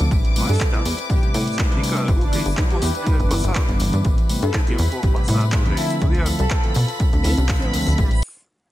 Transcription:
Already playing: A3 C4 D4 D6
0.00 D2 F4 A4, tambourine
0.11 A1 G3 C4 E4 B4, kick, closed hi-hat, tambourine
0.25 closed hi-hat, tambourine
0.35 C3 G3 A3 B3 C4 E4 B4, open hi-hat, tambourine
0.49 G2 A4, closed hi-hat, tambourine
0.60 G3 C4 E4 B4, kick, clap, closed hi-hat, tambourine
0.73 C3 G3 A3 B3 E4, closed hi-hat, tambourine
0.85 E2 G3 C4 E4 B4, open hi-hat, tambourine
0.98 C4 E4 B4, closed hi-hat, tambourine
1.09 A1 G3 E4 G4 B4, kick, closed hi-hat, tambourine
1.22 A2 C3 G3 A3 B3 C4 D4 E4 B4, closed hi-hat, tambourine
1.34 A2 C3 G3 A3 B3 C4 E4 B4, open hi-hat, tambourine
1.48 closed hi-hat, tambourine
1.59 G3 C4 E4 B4, kick, clap, closed hi-hat, tambourine
1.71 D2 C3 G3 A3 D4 B4, closed hi-hat, tambourine
1.83 open hi-hat, tambourine
1.96 C4 E4 B4, closed hi-hat, tambourine
2.08 G1 G3 D4 E4 B4, kick, closed hi-hat, tambourine
2.21 D4, closed hi-hat, tambourine
2.32 D3 E3 G3 B3 D4 E4 B4, open hi-hat, tambourine
2.45 G1, closed hi-hat, tambourine
2.57 G3 D4 E4 B4, kick, clap, closed hi-hat, tambourine
2.70 D3 E3 G3 B3 E4 G4, closed hi-hat, tambourine
2.81 E2 G3 D4 E4 B4, open hi-hat, tambourine
2.94 D4 E4 B4, closed hi-hat, tambourine
3.06 G3 D4 E4 B4, kick, closed hi-hat, tambourine
3.19 G1 D3 E3 G3 B3 D4 E4 B4, closed hi-hat, tambourine
3.31 G1 D3 E3 G3 B3 D4 E4 B4, open hi-hat, tambourine
3.44 G1, closed hi-hat, tambourine
3.55 G3 D4 E4 B4, kick, clap, closed hi-hat, tambourine
3.68 G1 D3 E3 G3 B3 D4, closed hi-hat, tambourine
3.80 G1, open hi-hat, tambourine
3.92 G2 D4 E4 B4, closed hi-hat, tambourine
4.04 A1 G3 C4 E4 B4 B5, kick, closed hi-hat, tambourine
4.18 closed hi-hat, tambourine
4.28 C3 G3 A3 B3 C4 E4 B4, open hi-hat, tambourine
4.42 G2 A4, closed hi-hat, tambourine
4.53 G3 C4 B4, kick, clap, closed hi-hat, tambourine
4.67 C3 G3 A3 B3 E4, closed hi-hat, tambourine
4.78 E2 G3 C4 E4 B4, open hi-hat, tambourine
4.90 C4 E4 B4, closed hi-hat, tambourine
5.02 A1 G3 E4 G4 B4, kick, closed hi-hat, tambourine
5.15 A2 C3 G3 A3 B3 C4 D4 E4 B4, closed hi-hat, tambourine
5.27 A2 C3 G3 A3 B3 C4 E4 B4, open hi-hat, tambourine
5.40 closed hi-hat, tambourine
5.52 G3 C4 E4 B4, kick, clap, closed hi-hat, tambourine
5.65 D2 D3 F3 A3 C4 D4, closed hi-hat, tambourine
5.76 C4 E4 F4 A4, open hi-hat, tambourine
5.90 closed hi-hat, tambourine
6.01 D2, kick, closed hi-hat, tambourine
6.15 closed hi-hat, tambourine
6.25 D3 F3 A3 C4 E4 F4 A4, open hi-hat, tambourine
6.39 C2 A4, closed hi-hat, tambourine
6.50 C4 F4 A4, kick, clap, closed hi-hat, tambourine
6.64 D3 F3 A3 C4 E4, closed hi-hat, tambourine
6.74 B2 C4 F4 A4, open hi-hat, tambourine
6.88 F4 A4, closed hi-hat, tambourine
6.99 C4 F4 A4, kick, closed hi-hat, tambourine
7.12 D2 D3 F3 A3 C4 D4 F4 A4, closed hi-hat, tambourine
7.24 D2 D3 F3 A3 C4 E4 F4 A4, open hi-hat, tambourine
7.37 C2, closed hi-hat, tambourine
7.48 C4 F4 A4, kick, clap, closed hi-hat, tambourine
7.62 A1 D3 F3 A3 C4 D4, closed hi-hat, tambourine
7.74 D2, open hi-hat, tambourine
7.86 D2 F4 A4, closed hi-hat, tambourine
7.98 A1 G3 C4 E4 B4, kick, closed hi-hat, tambourine
8.11 closed hi-hat, tambourine

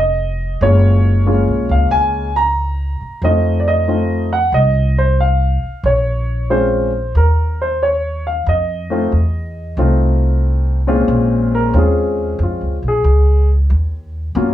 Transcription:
Already playing: F1 D#5
0.61 F#1 G#3 A#3 C#4 F4 C#5
1.26 G#3 A#3 C#4 F4
1.48 A#1
1.69 C#2 F5
1.91 C#2 G#5
2.36 A#5
3.01 muted upright bass stroke
3.22 F2 A3 C4 D#4 F4 D#5
3.60 D5
3.68 D#5
3.88 A3 C4 D#4 F4
4.33 F#5
4.52 C2 D#5
4.98 C5
5.20 F5
5.63 muted upright bass stroke
5.83 A#1 C#5
6.50 G#3 C4 C#4 F4 C5
7.15 D#2 A#4
7.62 C5
7.83 C#5
8.27 F5
8.46 F2 D#5
8.90 A3 C4 D#4 F4
9.12 E2
9.77 C2 A3 C4 D#4 F4
10.87 A#2 G#3 C4 C#4 F4
11.08 A#1
11.55 A#4
11.74 D#2 G#3 C4 C#4 F4
11.78 G#4
12.39 F2
12.43 F4
12.61 C#2
12.83 A#1
12.88 G#4
13.04 C#2
13.70 D#2
14.35 F#2 F#3 A#3 C#4 F4

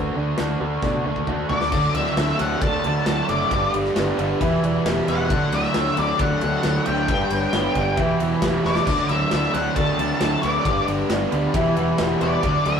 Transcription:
Already playing: D3 A3 D4 F#4 A4 B4
0.13 D2 D3 A3 D4 F#4 A4 D5
0.17 F#4
0.36 D2 D3 A3 D4 F#4 A4 D5, snare, closed hi-hat
0.60 D2 D3 A3 D4 F#4 A4 D5
0.82 B2 D3 A3 D4 F#4 A4 D5, kick, snare
0.93 high tom
1.05 D2 D3 A3 D4 F#4
1.16 kick
1.27 D2 D3 A3 D4 F#4 A4 D5, kick
1.49 D2 D3 A3 D4 F#4 A4 D5, floor tom
1.61 snare
1.72 D2 D3 F#3 A3 D4 F#4 A4 D5, kick, crash
1.95 D2 F#3 D4 F#4 A4 D5 E5, ride
2.06 snare
2.17 D2 D3 A3 D4 F#4 A4 E5, snare, ride
2.28 snare
2.39 D2 D3 F#3 A3 D4 F#4 A4 D5 F#5, snare, ride
2.61 D2 D3 A3 D4 F#4 A4 D5 A5, kick, ride
2.84 D2 D3 D4 F#4 A4 D5, ride
3.06 D2 D3 F#3 A3 D4 F#4 A4 D5, snare, ride
3.29 F#1 D3 A3 D4 F#4 A4 D5 E5, ride
3.50 G1 G2 D3 G3 B3 D4 G4 B4 D5, kick, ride
3.73 G1 G3 D4 G4 B4, ride
3.85 snare
3.96 G1 G2 D3 G3 B3 D4 G4 B4 D5, snare, ride
4.17 G1 G2 D3 G3 B3 D4 G4 B4 D5, ride
4.40 E1 E2 B2 E3 G3 B3 E4 G4 B4 E5, kick, ride
4.62 E1 E3 E4 G4 B4 D5, ride
4.85 E1 E2 B2 E3 G3 E4 G4 B4 E5, snare, ride
5.08 E1 E2 B2 E3 G3 B3 E4 G4 B4 F#5 G5, ride
5.29 D2 D3 F#3 A3 D4 F#4 A4 D5, kick, ride
5.52 D2 F#3 D4 F#4 A4 D5 E5, ride
5.63 snare
5.74 D2 D3 A3 D4 F#4 A4 C#5, snare, ride
5.85 snare
5.97 D2 D3 F#3 A3 D4 F#4 A4 D5, ride
6.19 D2 D3 A3 D4 F#4 A4 D5 F#5, kick, ride
6.41 D2 D3 D4 F#4 A4 D5, ride
6.63 D2 D3 F#3 A3 D4 F#4 D5, snare, ride
6.86 D2 D3 A3 D4 F#4 A4 D5 G5, ride
7.08 G1 G2 D3 G3 B3 D4 G4 B4 D5, kick, ride
7.30 G1 G3 D4 G4 B4 C#5, ride
7.53 G1 G2 D3 G3 B3 D4 G4 B4 C#5, snare, ride
7.75 G1 G2 D3 G3 B3 D4 G4 B4 D5, kick, ride
7.97 E1 E2 B2 E3 G3 B3 E4 G4 B4 E5, kick, ride
8.20 E1 E3 E4 G4 B4 E5, ride
8.41 E1 E2 B2 E3 G3 E4 G4 B4 E5, kick, snare, ride
8.65 E1 E2 B2 E3 G3 B3 E4 G4 B4 D5 E5, snare
8.75 snare
8.87 D2 D3 F#3 A3 D4 F#4 A4 D5, kick, crash, splash
9.09 D2 F#3 D4 F#4 A4 C#5 E5, ride
9.31 D2 D3 A3 D4 F#4 A4 D5 E5, snare, ride
9.43 snare
9.54 D2 D3 F#3 A3 D4 F#4 A4 D5 F#5, snare, ride
9.76 D2 D3 A3 D4 F#4 A4 D5 A5, kick, ride
9.98 D2 D3 D4 F#4 A4, ride
10.20 D2 D3 F#3 A3 D4 F#4 A4 E5, snare, ride
10.42 D2 D3 A3 D4 A4 B4 D5, ride
10.65 G1 G2 D3 G3 B3 D4 G4 B4 D5, kick, ride
10.87 G1 G3 D4 G4 B4 D5, ride
11.09 G1 G2 D3 G3 B3 D4 G4 B4 D5, snare, ride
11.32 D2 G2 D3 G3 B3 D4 G4 B4 D5, ride
11.54 E1 E2 B2 E3 G3 B3 E4 G4 B4 E5, kick, ride
11.76 E1 E3 E4 G4 B4 F#5, ride
11.98 E1 E2 B2 E3 G3 E4 G4 B4 F#5, snare, ride
12.21 E1 E2 B2 E3 G3 B3 E4 G4 B4 D5 E5, ride
12.43 D2 D3 F#3 A3 D4 F#4 A4 D5, kick, ride
12.65 D2 F#3 D4 F#4 A4 D5 E5, ride
12.76 snare

